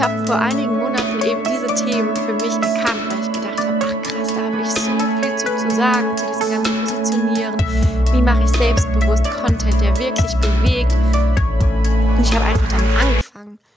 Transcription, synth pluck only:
X:1
M:4/4
L:1/8
Q:1/4=127
K:Bdor
V:1 name="Synth pluck"
e2 z3 c e d | z3 e z3 d | c2 z3 A c B | z3 A4- A |
e2 z3 c e d | z3 e z3 d | c2 z3 A c B |]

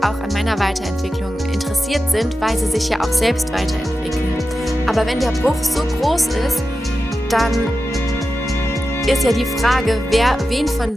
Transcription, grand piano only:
X:1
M:4/4
L:1/8
Q:1/4=110
K:Cblyd
V:1 name="Grand piano"
D z G D B D d z | ^D ^A D =B D z A D | =B ^D ^d z D ^A D B | D z A D B D d z |
D A D B D D B B |]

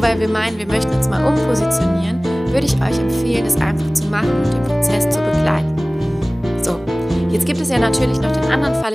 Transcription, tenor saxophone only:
X:1
M:4/4
L:1/8
Q:1/4=136
K:Flyd
V:1 name="Tenor saxophone"
z3 C2 _E2 =E- | E z6 z | z3 C2 D2 _E- | _E z6 z |
z3 C2 _E2 =E |]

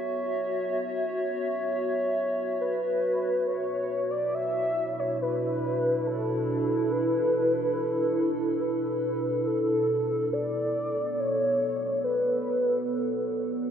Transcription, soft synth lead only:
X:1
M:4/4
L:1/16
Q:1/4=70
K:Bm
V:1 name="Soft synth lead"
z12 B4 | c3 d e3 c B4 A4 | B6 A2 B4 A4 | d4 c4 B6 z2 |]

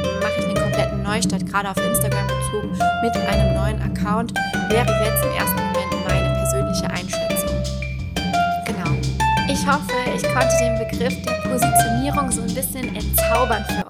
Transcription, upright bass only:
X:1
M:4/4
L:1/8
Q:1/4=174
K:Clyd
V:1 name="Upright bass" clef=bass
=F,,3 C,,3 G,,,2- | G,,,3 C,,3 =F,,2- | =F,,3 C,,3 G,,,2- | G,,,3 C,,3 =F,,2- |
=F,,3 C,,3 G,,,2- | G,,,3 C,,3 =F,,2- | =F,,3 C,,3 G,,,2- | G,,,3 C,,3 =F,,2- |
=F,,3 C,,3 G,,,2- | G,,,3 C,,3 =F,,2 |]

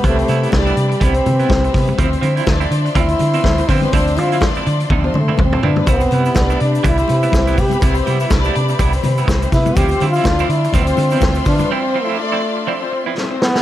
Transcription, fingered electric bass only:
X:1
M:4/4
L:1/8
Q:"Swing 16ths" 1/4=123
K:Ddor
V:1 name="Fingered electric bass" clef=bass
C,, C, C,, C, C,, C, C,, C, | D,, D, D,, D, D,, D, D,, D, | D,, D, D,, D, D,, D, D,, D, | C,, C, C,, C, C,, C, C,, C, |
C,, C, C,, C, C,, C, C,, C, | D,, D, D,, D, D,, D, D,, D, | z8 |]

